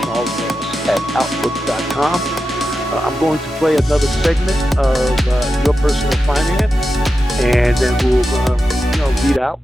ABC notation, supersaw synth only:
X:1
M:4/4
L:1/16
Q:1/4=128
K:F#m
V:1 name="Supersaw synth"
[G,CEce]3 [G,CEce] [G,CEce]3 [G,CEce] [G,CEce]3 [G,CEce] [G,CEce]3 [G,CEce] | [G,CEce]2 [G,CEce]2 [G,CEce]2 [G,CEce]2 [G,CEce]2 [G,CEce]2 [G,CEce]2 [G,CEce]2 | [A,CFcf]3 [A,CFcf]3 [A,CFca]2 z [A,CFcf]2 [A,CFca]2 [A,CFcg]3 | [A,CFcf]3 [A,CFcf]3 [A,CFca]2 z [A,CFcf]2 [A,CFca]2 [A,CFcg]3 |
[B,DFdf]3 [B,DFdf]3 [B,DFda]2 z [B,DFdf]2 [B,DFda]2 [B,DFdg]3 |]